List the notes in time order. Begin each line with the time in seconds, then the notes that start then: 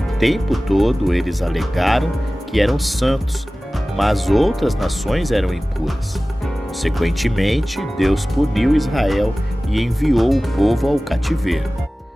Already playing: G3
0.00 G1 A#3 C4 F4 G#4, low conga
0.09 A4, shaker
0.26 shaker
0.40 G1, high conga, shaker
0.53 kick, clap, shaker
0.67 high conga, shaker
0.80 G1, cross-stick, high conga, shaker
0.94 high conga, shaker
1.06 kick, low conga, shaker
1.20 cross-stick, shaker
1.33 G1, shaker
1.47 A#3 G4, cross-stick, shaker
1.60 C4 A4, kick, clap, high conga, shaker
1.74 D4 A#4, mid tom, shaker
1.85 A#1 G#3 C4 C#4 D#4, cross-stick, open hi-hat, high conga, low conga, shaker
1.90 A4
1.97 A#4
2.01 cross-stick, shaker
2.14 kick, low conga, shaker
2.27 shaker
2.40 shaker
2.54 A#1, high conga, shaker
2.67 kick, clap, shaker
2.81 high conga, shaker
2.94 G#1, high conga, shaker
3.08 cross-stick, high conga, shaker
3.21 kick, low conga, shaker
3.35 cross-stick, shaker
3.47 cross-stick, shaker
3.61 F4 C#5, shaker
3.74 G#1 G4 D#5, kick, clap, high conga, shaker
3.88 A#4 G5, cross-stick, mid tom, shaker
4.01 A#1 G#4 F5, open hi-hat, high conga, low conga, shaker
4.15 F4 C#5, shaker
4.26 F1 G#3 D#4 F4 G4, kick, low conga, shaker
4.31 A#4
4.41 shaker
4.54 shaker
4.68 F1, high conga, shaker
4.81 kick, clap, shaker
4.95 high conga, shaker
5.08 F1, cross-stick, high conga, shaker
5.22 high conga, shaker
5.35 kick, low conga, shaker
5.49 cross-stick, shaker
5.62 F1, shaker
5.75 cross-stick, shaker
5.88 kick, clap, high conga, shaker
6.02 mid tom, shaker
6.15 G#1, cross-stick, open hi-hat, high conga, low conga, shaker
6.29 cross-stick, shaker
6.41 G#3 B3 C#4 F#4, kick, low conga, shaker
6.45 A#4
6.56 shaker
6.69 shaker
6.83 G#1, high conga, shaker
6.96 kick, clap, shaker
7.10 high conga, shaker
7.22 F#1, high conga, shaker
7.36 cross-stick, high conga, shaker
7.49 kick, low conga, shaker
7.63 cross-stick, shaker
7.76 G#3 B3 C#4 F#4 G#4 B5, cross-stick, shaker
7.90 shaker
8.03 F#1 F#5, kick, clap, high conga, low conga, shaker
8.17 cross-stick, mid tom, shaker
8.29 G#1, open hi-hat, high conga, low conga, shaker
8.44 shaker
8.55 G1 G3 A#3 C4 F4, kick, low conga, shaker
8.60 G#4
8.66 A4
8.70 shaker
8.83 shaker
8.97 G1, high conga, shaker
9.10 kick, clap, shaker
9.24 high conga, shaker
9.37 G1, cross-stick, high conga, shaker
9.51 high conga, shaker
9.64 kick, low conga, shaker
9.77 cross-stick, shaker
9.91 G1, shaker
10.04 cross-stick, shaker
10.17 kick, clap, high conga, shaker
10.31 mid tom, shaker
10.42 A#1 G#3 C4 C#4 D#4, cross-stick, open hi-hat, high conga, low conga, shaker
10.47 A#4
10.58 cross-stick, shaker
10.71 kick, low conga, shaker
10.84 shaker
10.97 shaker
11.12 A#1, high conga, shaker
11.24 kick, clap, shaker
11.39 high conga, shaker
11.51 G#1 C#5, high conga, shaker
11.65 cross-stick, high conga, shaker
11.78 F5, kick, low conga, shaker